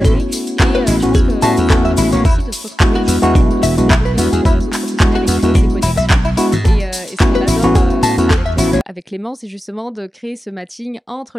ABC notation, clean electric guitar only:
X:1
M:4/4
L:1/16
Q:"Swing 16ths" 1/4=109
K:A
V:1 name="Clean electric guitar"
A z4 B E z G z a z A e E c | E z4 F B, z D z e z E B B, G | E z4 F B, z D z E e D E E E, | A z4 B E z G z a z A e E c |]